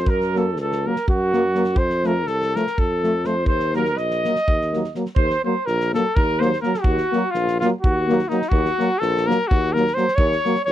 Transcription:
Already playing: cornet C5, trumpet C5
0.06 tuba F#2, cornet A#4, trumpet A#4, kick
0.21 snare
0.34 euphonium F#3, french horn A#3, cornet A4, trumpet A4, snare
0.57 tuba C#2, cornet A4, trumpet A4, snare
0.72 snare
0.86 euphonium F#3, french horn A#3, cornet A#4, trumpet A#4
0.96 snare
1.08 tuba F#2, cornet F#4, trumpet F#4, kick
1.33 euphonium F#3, french horn A#3, snare
1.55 euphonium F#3, french horn A#3, snare
1.64 snare
1.76 tuba F2, cornet C5, trumpet C5, kick
1.90 snare
2.04 euphonium F3, french horn A3, cornet A#4, trumpet A#4, snare
2.27 tuba C2, cornet A4, trumpet A4, snare
2.42 snare
2.55 euphonium F3, french horn A3, trumpet A#4, cornet A#4, snare
2.67 snare
2.77 tuba F2, trumpet A4, cornet A4, kick
3.03 euphonium F3, french horn A3, snare
3.25 euphonium F3, french horn A3, trumpet C5, cornet C5, snare
3.46 tuba D#2, trumpet C5, cornet C5, kick
3.60 snare
3.74 euphonium F#3, french horn A#3, trumpet A#4, cornet A#4, snare
3.85 snare
3.96 tuba A#1, trumpet D#5, cornet D#5, snare
4.11 snare
4.25 euphonium F#3, french horn A#3, snare
4.36 snare
4.48 tuba D#2, kick
4.61 snare
4.73 euphonium F#3, french horn A#3, snare
4.84 snare
4.95 euphonium F#3, french horn A#3, snare
5.06 snare
5.16 tuba D#2, trumpet C5, cornet C5, kick
5.30 snare
5.44 euphonium F#3, french horn A#3, trumpet C5, cornet C5
5.66 tuba A#1, cornet A#4, trumpet A#4, snare
5.81 snare
5.94 euphonium F#3, french horn A#3, trumpet A4, cornet A4, snare
6.16 tuba D#2, cornet A#4, trumpet A#4, kick
6.40 french horn A#3, cornet C5, trumpet C5, snare
6.44 euphonium F#3
6.53 snare
6.61 euphonium F#3, french horn A#3, cornet A#4, trumpet A#4, snare
6.74 snare
6.81 tuba D#2, cornet F#4, trumpet F#4, kick
6.98 snare
7.12 euphonium F#3, french horn A#3, snare
7.31 tuba A#1, cornet F4, trumpet F4, snare
7.48 snare
7.59 french horn A#3, trumpet F4, cornet F4, snare
7.64 euphonium F#3
7.81 trumpet F#4, cornet F#4, kick
7.85 tuba D#2
8.09 euphonium F#3, french horn A#3, snare
8.19 snare
8.28 french horn A#3, trumpet D#4, cornet D#4, snare
8.32 euphonium F#3
8.42 snare
8.49 tuba D#2, trumpet F#4, cornet F#4, kick
8.66 snare
8.79 euphonium F#3, french horn A#3, snare
8.98 tuba A#1, trumpet A4, cornet A4
9.02 snare
9.17 snare
9.26 euphonium F#3, french horn A#3, trumpet A#4, cornet A#4
9.31 snare
9.48 tuba D#2, cornet F#4, trumpet F#4, kick
9.73 euphonium F#3, french horn A#3, trumpet A#4, cornet A#4, snare
9.87 snare
9.94 euphonium F#3, french horn A#3, trumpet C5, cornet C5, snare
10.08 snare
10.15 tuba D#2, trumpet C#5, cornet C#5, kick
10.32 snare
10.45 euphonium F#3, french horn A#3, snare
10.55 snare
10.65 tuba A#1, cornet C#5, trumpet C#5, snare

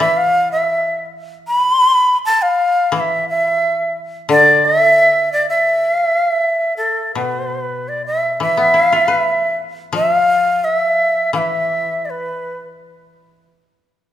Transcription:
0.00 koto E3, shakuhachi E5
0.17 shakuhachi F5
0.52 shakuhachi E5
1.48 shakuhachi B5
2.25 shakuhachi A5
2.42 shakuhachi F5
2.92 koto E3
2.96 shakuhachi E5 F5
3.30 shakuhachi E5
4.29 koto D3, shakuhachi D5
4.65 shakuhachi E5
5.33 shakuhachi D5
5.49 shakuhachi E5
6.77 shakuhachi A4
7.14 koto B2, shakuhachi B4
7.88 shakuhachi D5
8.06 shakuhachi E5
8.40 koto E3, shakuhachi E5
8.57 koto B3
8.74 koto E4
8.92 koto F4
9.08 koto B4
9.93 koto F3, shakuhachi E5
10.12 shakuhachi F5
10.64 shakuhachi E5
11.33 koto E3, shakuhachi F5
11.38 shakuhachi E5
12.05 shakuhachi D5
12.10 shakuhachi B4

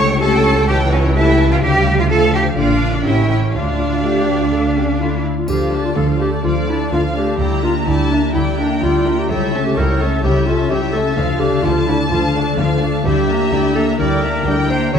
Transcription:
Already playing: double bass section C#2, harp C#3 C#4 E4 G4, viola section A3, cello section C#5, violin section C#6
0.09 violin section G5
0.20 french horn section A3 G4, viola section C#4, harp G4, cello section A4, violin section A5
0.32 violin section G5
0.44 harp E4, violin section A5
0.56 violin section G5
0.68 harp C#3, viola section E3, cello section G4, violin section G5 A5
0.81 violin section G5
0.92 harp C#4, cello section C#4, violin section C#5 A5
1.04 violin section G5
1.15 french horn section A3 G4, cello section E4, harp G4, violin section E5 A5
1.28 violin section G5
1.39 harp E4, violin section A5
1.51 cello section F4, violin section F5 G5
1.63 double bass section D2, harp D3, viola section G3, cello section G4, violin section F5 G5
1.87 harp A3
1.99 cello section F4, violin section F5
2.10 viola section F3, french horn section A3 F4, harp F4, cello section A4, violin section F5 A5
2.34 harp D4, cello section G4, violin section G5
2.57 double bass section A#1, harp A#2, french horn section A#3 D4, viola section D4, cello section F4, violin section D5 F5
2.81 harp F4 A#4
2.94 cello section D4, violin section D5
3.05 double bass section A1, harp A2, french horn section A#3 G4, viola section C#4, cello section E4, violin section E5 G5
3.30 cello section E4, harp G4 A#4, violin section E5
3.54 double bass section D2, harp D3, cello section D4, viola section F4, violin section D5 F5
3.79 harp A3
4.02 french horn section A3 F4, harp F4, viola section G4
4.40 viola section F4
4.51 harp D3, viola section A4
4.75 harp A3, clarinet C#4, viola section G4
4.99 french horn section A3 F4, clarinet E4, harp F4, viola section F4
5.24 harp D4, viola section E4
5.38 clarinet F4
5.48 double bass section D2, cello section D3, harp D3, viola section F3 F4, clarinet G4, violin section A4 F5, triangle
5.72 harp A3, viola section A3 D4, violin section D5 A5
5.85 clarinet F4
5.96 double bass section D2, cello section D3, viola section F3 F4, harp F4, violin section A4 F5, clarinet A4
6.19 viola section A3 D4, harp D4, clarinet G4, violin section D5 A5
6.43 double bass section D2, harp D3, cello section D3, viola section F3 F4, clarinet F4, violin section A4 D5 F5
6.67 harp A3, viola section A3 D4, clarinet E4, violin section D5 A5
6.91 double bass section D2, cello section D3, viola section F3 F4, harp F4, clarinet F4, violin section A4 F5
7.15 viola section A3 D4, harp D4, clarinet G4, violin section D5 A5
7.39 double bass section D2, harp D3, cello section D3, viola section G3 E4, violin section D5 G5 A#5
7.62 viola section A#3 D4, harp D4, clarinet F4, violin section E5 A#5
7.86 double bass section D2, cello section D3, viola section G3 E4, clarinet E4, harp G4, violin section D5 G5 A5
8.10 viola section A#3 D4, clarinet D4, harp E4, violin section E5 A#5
8.33 double bass section D2, harp D3, cello section D3, viola section G3 E4, clarinet E4, violin section D5 G5
8.57 viola section A#3 D4, harp D4, clarinet D4, violin section E5 A#5
8.81 double bass section D2, cello section D3, viola section G3 E4, clarinet F4, harp G4, violin section D5 G5
9.04 viola section A#3 D4, harp E4, violin section E5 A#5
9.19 clarinet G4
9.28 double bass section C#2, harp C#3, cello section C#3, viola section G3 E4, clarinet A4, violin section C#5 E5 G5
9.52 viola section A3 C#4, harp C#4, violin section E5 A5
9.66 clarinet G4
9.75 double bass section C#2, cello section C#3, viola section G3 E4, harp G4, clarinet A#4, violin section C#5 G5
9.99 viola section A3 C#4, harp E4, clarinet A4, violin section E5 A5
10.23 double bass section C#2, harp C#3, cello section C#3, viola section G3 E4, clarinet G4, violin section C#5 E5 G5
10.47 viola section A3 C#4, clarinet F4, violin section E5 A5
10.70 double bass section C#2, cello section C#3, viola section G3 E4, clarinet G4, violin section C#5 E5 G5
10.92 viola section A3 C#4, harp E4, clarinet A4, violin section E5 A5
11.17 double bass section D2, harp D3, cello section D3, viola section F3 F4, violin section A4 F5
11.40 harp A3, viola section A3 D4, clarinet G4, violin section D5 A5
11.63 double bass section D2, cello section D3, viola section F3 F4, clarinet F4, harp F4, violin section A4 F5 A5
11.87 viola section A3 D4, harp D4, clarinet E4, violin section D5 A5
12.11 double bass section D2, harp D3, cello section D3, viola section F3 F4, clarinet F4, violin section A4 F5
12.35 harp A3, viola section A3 D4, violin section D5 A5
12.58 double bass section D2, cello section D3, viola section F3 F4, harp F4, violin section A4 F5
12.82 viola section A3 D4, harp D4, violin section D5 A5
13.04 double bass section D2, harp D3, cello section D3, viola section G3 E4, clarinet G4, violin section D5 E5 G5
13.29 viola section A#3 D4, violin section E5 A#5
13.52 double bass section D2, cello section D3, viola section G3 E4, harp G4, violin section D5 G5
13.75 viola section A#3 D4, harp E4, clarinet A4, violin section E5 A#5
13.99 double bass section D2, harp D3, cello section D3, viola section G3 E4, clarinet A#4, violin section D5 G5
14.22 viola section A#3 D4, harp D4, violin section E5 A#5
14.46 double bass section D2, cello section D3, viola section G3 E4, harp G4, violin section D5 G5
14.69 viola section A#3 D4, harp E4, clarinet C5, violin section E5 A#5
14.93 double bass section C#2, harp C#3, cello section C#3, viola section G3 E4, clarinet C#5, violin section C#5 E5 G5

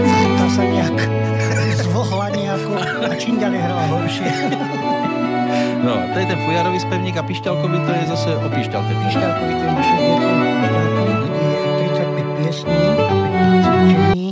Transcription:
Already playing: cello G2, viola B3, violin B4
0.03 violin A4
0.24 viola B3, violin G4
0.60 violin F#4
0.70 violin E4
0.93 cello A2, viola A3, violin C#4 C#5
2.29 cello D3, viola A3, violin D4 D5
2.51 violin E4 E5
2.73 violin F#4 F#5
2.94 cello B2, viola A3, violin D4 D5
3.26 viola B3, violin E4 E5
3.36 violin F#4 F#5
3.57 cello A2, viola C#4, violin G4 G5
3.99 violin E4 E5
4.19 cello C#3, violin F#4 F#5
4.51 violin G4 G5
4.61 violin A4 A5
4.82 cello B2, viola D4, violin D4 D5
5.03 violin E4 E5
5.25 violin F#4 F#5
5.46 viola D4, violin D4 D5
5.79 violin E4 E5
5.90 violin F#4 F#5
6.11 cello A2, viola D4, violin A4 A5
6.78 cello A2, viola C#4
7.44 cello D3, violin D4 D5
7.66 violin E4 E5
7.87 viola D4, violin F#4 F#5
8.09 cello A2, violin D4 D5
8.41 violin E4 E5
8.51 viola D4, violin F#4 F#5
8.72 cello A2, violin G4 G5
9.14 viola C#4, violin E4 E5
9.35 cello E2, violin F#4 F#5
9.67 violin G4 G5
9.77 viola C#4, violin A4 A5
9.98 cello B2, viola D4, violin D4 D5
10.19 violin E4 E5
10.40 violin F#4 F#5
10.62 cello A2, viola A3, violin C#4 C#5
10.96 violin D4 D5
11.06 violin E4 E5
11.29 cello D3, viola F#3, violin D4 D5
12.65 cello D2, viola D4, violin D4 D5
12.98 cello A2, viola A4, violin A4 A5
13.08 cello G2, viola G4, violin G4 G5
13.30 cello F#2, viola F#4, violin F#4 F#5
13.63 cello E2, viola E4, violin E4 E5
13.74 cello F#2, viola F#4, violin F#4 F#5
13.95 cello G2, viola G4, violin G4 G5

